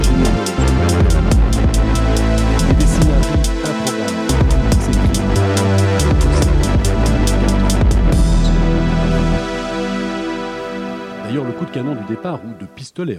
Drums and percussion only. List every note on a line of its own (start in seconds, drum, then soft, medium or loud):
0.04 closed hi-hat medium
0.25 closed hi-hat soft
0.46 closed hi-hat medium
0.68 closed hi-hat soft
0.89 closed hi-hat medium
1.00 kick loud
1.10 closed hi-hat medium
1.31 kick loud
1.31 closed hi-hat medium
1.53 closed hi-hat soft
1.64 kick medium
1.74 closed hi-hat medium
1.95 closed hi-hat soft
2.17 closed hi-hat medium
2.38 closed hi-hat soft
2.59 closed hi-hat medium
2.71 kick loud
2.80 closed hi-hat soft
3.02 kick loud
3.02 closed hi-hat medium
3.23 closed hi-hat soft
3.34 kick medium
3.44 closed hi-hat medium
3.65 closed hi-hat soft
3.87 closed hi-hat medium
4.08 closed hi-hat soft
4.29 closed hi-hat medium
4.41 kick loud
4.51 closed hi-hat soft
4.72 kick loud
4.72 closed hi-hat medium
4.93 closed hi-hat soft
5.05 kick medium
5.14 closed hi-hat medium
5.36 closed hi-hat soft
5.57 closed hi-hat medium
5.78 closed hi-hat soft
6.00 closed hi-hat medium
6.11 kick medium
6.21 closed hi-hat soft
6.42 kick loud
6.42 closed hi-hat medium
6.63 closed hi-hat soft
6.75 kick medium
6.85 closed hi-hat medium
7.06 closed hi-hat soft
7.27 closed hi-hat medium
7.48 closed hi-hat soft
7.70 closed hi-hat medium
7.81 kick loud
7.91 kick medium
7.91 closed hi-hat soft
8.12 kick loud
8.12 crash medium